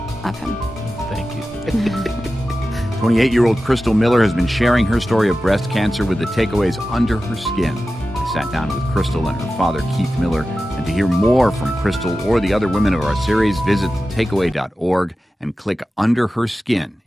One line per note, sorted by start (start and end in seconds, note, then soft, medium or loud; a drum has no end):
0.00 0.44 A3 medium
0.00 0.44 D4 medium
0.00 0.44 G4 medium
0.00 0.43 A#5 medium
0.08 0.54 A#1 medium
0.08 0.60 A#2 medium
0.08 2.20 D4 loud
0.08 kick medium
0.08 cross-stick medium
0.08 closed hi-hat medium
0.23 closed hi-hat soft
0.34 cross-stick medium
0.34 closed hi-hat soft
0.45 0.70 A3 medium
0.45 0.70 D4 medium
0.45 0.71 G4 medium
0.45 0.52 D6 medium
0.45 kick medium
0.45 cross-stick medium
0.60 1.08 D2 medium
0.60 1.13 A#2 medium
0.60 0.99 C6 medium
0.60 kick medium
0.60 closed hi-hat medium
0.76 0.98 A3 medium
0.76 0.98 D4 medium
0.76 0.98 G4 medium
0.76 cross-stick medium
0.76 closed hi-hat soft
0.87 closed hi-hat medium
0.98 1.10 A3 medium
0.98 1.10 D4 medium
0.98 1.10 G4 medium
0.98 1.05 A#5 medium
0.98 kick medium
0.98 cross-stick medium
0.98 closed hi-hat soft
1.13 1.67 A#2 medium
1.13 1.50 A#2 loud
1.13 1.41 A3 medium
1.13 1.41 D4 medium
1.13 1.41 G4 medium
1.13 1.91 A5 medium
1.13 kick medium
1.13 closed hi-hat medium
1.30 cross-stick medium
1.30 closed hi-hat soft
1.42 cross-stick medium
1.42 closed hi-hat medium
1.52 1.65 A#1 medium
1.52 1.77 A3 medium
1.52 1.78 D4 medium
1.52 1.78 G4 medium
1.52 kick medium
1.52 closed hi-hat soft
1.69 2.16 B1 medium
1.69 2.20 A#2 medium
1.69 kick medium
1.69 cross-stick medium
1.69 closed hi-hat medium
1.83 2.06 A3 medium
1.83 2.06 D4 medium
1.83 2.06 G4 medium
1.93 2.45 E6 medium
1.93 closed hi-hat soft
2.07 2.58 A#3 medium
2.07 2.58 E4 medium
2.07 2.59 G4 medium
2.07 kick medium
2.07 cross-stick medium
2.07 closed hi-hat soft
2.23 2.70 C2 loud
2.23 2.74 C3 medium
2.23 4.08 E4 loud
2.23 kick medium
2.23 cross-stick medium
2.23 closed hi-hat medium
2.38 closed hi-hat soft
2.48 3.05 D6 medium
2.48 cross-stick medium
2.48 closed hi-hat soft
2.62 2.85 A#3 medium
2.62 2.86 E4 medium
2.62 2.86 G4 medium
2.62 kick medium
2.62 cross-stick medium
2.77 3.24 G2 loud
2.77 3.28 G3 medium
2.77 kick medium
2.77 closed hi-hat medium
2.91 3.14 A#3 medium
2.91 3.14 E4 medium
2.91 3.14 G4 medium
2.91 cross-stick medium
2.91 closed hi-hat soft
3.01 3.99 C6 medium
3.01 closed hi-hat soft
3.15 3.26 A#3 medium
3.15 3.26 E4 medium
3.15 3.26 G4 medium
3.15 kick medium
3.15 cross-stick medium
3.31 3.82 C3 medium
3.31 3.54 C3 loud
3.31 3.56 A#3 medium
3.31 3.57 E4 medium
3.31 3.57 G4 medium
3.31 kick medium
3.31 closed hi-hat medium
3.46 cross-stick medium
3.46 closed hi-hat soft
3.57 3.82 E2 medium
3.57 cross-stick medium
3.57 closed hi-hat soft
3.69 3.93 A#3 medium
3.69 3.93 E4 medium
3.69 3.93 G4 medium
3.69 kick medium
3.69 closed hi-hat soft
3.85 4.10 D2 medium
3.85 4.21 G3 medium
3.85 kick medium
3.85 cross-stick medium
3.85 closed hi-hat medium
3.98 4.21 A#3 medium
3.98 4.21 E4 medium
3.98 4.21 G4 medium
4.06 4.66 E6 loud
4.06 4.12 F6 medium
4.11 4.36 C2 medium
4.11 closed hi-hat soft
4.22 4.73 G3 medium
4.22 4.74 D4 medium
4.22 4.74 E4 medium
4.22 kick medium
4.22 cross-stick medium
4.38 4.85 C2 loud
4.38 4.90 C3 medium
4.38 6.51 A4 loud
4.38 kick medium
4.38 cross-stick medium
4.38 closed hi-hat medium
4.54 closed hi-hat soft
4.62 5.28 D6 medium
4.62 cross-stick medium
4.62 closed hi-hat soft
4.76 4.91 G3 medium
4.76 5.01 D4 medium
4.76 5.01 E4 medium
4.76 kick medium
4.76 cross-stick medium
4.92 5.39 G2 medium
4.92 5.05 G3 medium
4.92 kick medium
4.92 closed hi-hat medium
5.06 5.43 G3 medium
5.06 5.43 D4 medium
5.06 5.43 E4 medium
5.06 cross-stick medium
5.06 closed hi-hat soft
5.19 closed hi-hat medium
5.29 5.69 C6 medium
5.29 kick medium
5.29 cross-stick medium
5.29 closed hi-hat soft
5.46 5.98 C3 medium
5.46 5.82 C3 loud
5.46 5.83 G3 medium
5.46 5.83 D4 medium
5.46 5.83 E4 medium
5.46 kick medium
5.46 closed hi-hat medium
5.62 cross-stick medium
5.62 closed hi-hat soft
5.71 6.28 A5 medium
5.71 cross-stick medium
5.71 closed hi-hat medium
5.83 5.96 C2 medium
5.83 6.00 G3 medium
5.83 6.09 D4 medium
5.83 6.09 E4 medium
5.83 kick medium
5.83 closed hi-hat soft
6.01 6.47 G2 medium
6.01 6.14 G3 medium
6.01 kick medium
6.01 cross-stick medium
6.01 closed hi-hat medium
6.15 6.37 G3 medium
6.15 6.37 D4 medium
6.15 6.38 E4 medium
6.24 6.81 E6 medium
6.24 closed hi-hat medium
6.38 6.89 G3 medium
6.38 6.89 D4 medium
6.38 6.90 F4 medium
6.38 kick medium
6.38 cross-stick medium
6.38 closed hi-hat soft
6.54 7.00 B1 loud
6.54 7.06 B2 medium
6.54 7.11 G4 loud
6.54 kick medium
6.54 cross-stick medium
6.54 closed hi-hat medium
6.69 closed hi-hat soft
6.79 7.44 D6 medium
6.79 cross-stick medium
6.79 closed hi-hat soft
6.92 7.16 G3 medium
6.92 7.17 D4 medium
6.92 7.17 F4 medium
6.92 kick medium
6.92 cross-stick medium
7.07 7.55 D2 medium
7.07 7.59 B2 medium
7.07 8.44 F4 medium
7.07 kick medium
7.07 closed hi-hat medium
7.21 7.44 G3 medium
7.21 7.44 D4 medium
7.21 7.45 F4 medium
7.21 cross-stick medium
7.21 closed hi-hat soft
7.34 closed hi-hat soft
7.45 7.56 G3 medium
7.45 7.56 D4 medium
7.45 7.57 F4 medium
7.45 7.85 C6 loud
7.45 kick medium
7.45 cross-stick medium
7.62 8.13 B2 medium
7.62 7.97 B2 loud
7.62 7.88 G3 medium
7.62 7.88 D4 medium
7.62 7.88 F4 medium
7.62 kick medium
7.62 closed hi-hat medium
7.76 cross-stick medium
7.76 closed hi-hat soft
7.87 8.13 A5 medium
7.87 cross-stick medium
7.87 closed hi-hat medium
7.98 8.12 B1 medium
7.98 8.24 G3 medium
7.98 8.24 D4 medium
7.98 8.25 F4 medium
7.98 kick medium
7.98 closed hi-hat soft
8.15 8.62 B1 medium
8.15 8.68 B2 medium
8.15 8.29 B5 medium
8.15 kick medium
8.15 cross-stick medium
8.15 closed hi-hat medium
8.29 8.53 G3 medium
8.29 8.53 D4 medium
8.29 8.53 F4 medium
8.29 8.35 C6 medium
8.42 8.54 E6 medium
8.42 closed hi-hat medium
8.54 9.05 G3 medium
8.54 9.05 A#3 medium
8.54 9.06 E4 medium
8.54 kick medium
8.54 cross-stick medium
8.70 9.16 C2 loud
8.70 9.22 C3 medium
8.70 9.80 E4 loud
8.70 8.98 D6 loud
8.70 kick medium
8.70 cross-stick medium
8.70 closed hi-hat medium
8.85 closed hi-hat soft
8.96 9.22 C6 medium
8.96 cross-stick medium
8.96 closed hi-hat soft
9.08 9.32 G3 medium
9.08 9.32 A#3 medium
9.08 9.33 E4 medium
9.08 kick medium
9.08 cross-stick medium
9.23 9.76 G2 medium
9.23 9.71 G2 medium
9.23 9.36 A#5 medium
9.23 kick medium
9.23 closed hi-hat medium
9.38 9.74 G3 medium
9.38 9.74 A#3 medium
9.38 9.75 E4 medium
9.38 cross-stick medium
9.38 closed hi-hat soft
9.49 9.64 A5 medium
9.49 closed hi-hat medium
9.61 10.60 C6 medium
9.61 kick medium
9.61 cross-stick medium
9.61 closed hi-hat soft
9.78 10.30 C3 medium
9.78 10.13 C3 loud
9.78 10.04 G3 medium
9.78 10.04 A#3 medium
9.78 10.04 E4 medium
9.78 10.88 G4 loud
9.78 kick medium
9.78 closed hi-hat medium
9.93 cross-stick medium
9.93 closed hi-hat soft
10.04 cross-stick medium
10.04 closed hi-hat medium
10.14 10.28 C2 medium
10.14 10.40 G3 medium
10.14 10.40 A#3 medium
10.14 10.40 E4 medium
10.14 kick medium
10.14 closed hi-hat soft
10.32 10.83 G2 medium
10.32 10.78 G2 medium
10.32 kick medium
10.32 cross-stick medium
10.32 closed hi-hat medium
10.46 10.69 G3 medium
10.46 10.69 A#3 medium
10.46 10.69 E4 medium
10.57 11.14 E6 medium
10.57 closed hi-hat medium
10.70 11.21 C4 medium
10.70 11.21 E4 medium
10.70 11.21 A4 medium
10.70 kick medium
10.70 cross-stick medium
10.70 closed hi-hat soft
10.86 11.32 F2 loud
10.86 11.37 F3 medium
10.86 12.48 E4 loud
10.86 kick medium
10.86 cross-stick medium
10.86 closed hi-hat medium
11.01 closed hi-hat soft
11.12 11.26 D6 medium
11.12 cross-stick medium
11.12 closed hi-hat medium
11.23 11.48 C4 medium
11.23 11.49 E4 medium
11.23 11.48 A4 medium
11.23 11.66 C6 loud
11.23 kick medium
11.23 cross-stick medium
11.40 11.86 C2 loud
11.40 11.91 C3 medium
11.40 kick medium
11.40 closed hi-hat medium
11.54 11.90 C4 medium
11.54 11.90 E4 medium
11.54 11.90 A4 medium
11.54 cross-stick medium
11.54 closed hi-hat soft
11.65 11.78 E6 loud
11.65 closed hi-hat medium
11.77 kick medium
11.77 cross-stick medium
11.93 12.45 F3 medium
11.93 12.17 F3 loud
11.93 12.19 C4 medium
11.93 12.19 E4 medium
11.93 12.19 A4 medium
11.93 12.71 F6 loud
11.93 kick medium
11.93 closed hi-hat medium
12.07 cross-stick medium
12.07 closed hi-hat soft
12.19 12.45 G1 medium
12.19 cross-stick medium
12.19 closed hi-hat medium
12.31 12.56 C4 medium
12.31 12.56 E4 medium
12.31 12.56 A4 medium
12.31 kick medium
12.31 closed hi-hat soft
12.46 12.72 A1 medium
12.46 12.99 C3 medium
12.46 13.00 C4 medium
12.46 kick medium
12.46 cross-stick medium
12.46 closed hi-hat medium
12.62 12.98 C4 medium
12.62 12.98 E4 medium
12.62 12.98 A4 medium
12.68 12.75 E6 medium
12.73 12.99 C2 medium
12.73 13.00 D6 medium
12.73 closed hi-hat soft
12.85 kick medium
12.85 cross-stick medium
13.01 13.25 C2 loud
13.01 13.53 C3 medium
13.01 13.24 G3 medium
13.01 13.25 B3 medium
13.01 14.05 E4 loud
13.01 13.25 E4 medium
13.01 13.28 B5 medium
13.01 kick medium
13.01 cross-stick medium
13.01 crash medium
13.26 13.64 G3 soft
13.26 13.64 B3 soft
13.26 13.64 E4 medium
13.26 13.54 B5 medium
13.26 cross-stick medium
13.26 closed hi-hat soft
13.37 13.51 C2 medium
13.37 kick medium
13.37 closed hi-hat soft
13.55 14.10 C2 loud
13.55 14.07 G2 medium
13.55 13.84 B5 medium
13.55 kick medium
13.55 closed hi-hat medium
13.69 14.05 G3 medium
13.69 14.06 B3 medium
13.69 14.06 E4 medium
13.69 cross-stick medium
13.82 14.52 A5 medium
13.82 closed hi-hat soft
13.94 kick medium
13.94 cross-stick medium
13.94 closed hi-hat soft
14.09 14.44 D2 loud
14.09 14.52 D3 medium
14.09 14.32 A3 medium
14.09 14.33 C4 medium
14.09 14.52 F#4 loud
14.09 14.33 F#4 medium
14.09 kick medium
14.09 closed hi-hat medium
14.24 cross-stick medium
14.35 14.52 A3 medium
14.35 14.52 C4 medium
14.35 14.52 F#4 medium
14.35 closed hi-hat medium
14.46 14.52 D2 medium
14.46 kick medium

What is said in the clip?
of him. Well, Thank you. 28 year old Crystal Miller has been sharing her story of breast cancer with the takeaways under her skin. I sat down with Crystal and her father, Keith Miller, and to hear more from Crystal or the other women of our series, visit thetakeaway.org and click Under Her Skin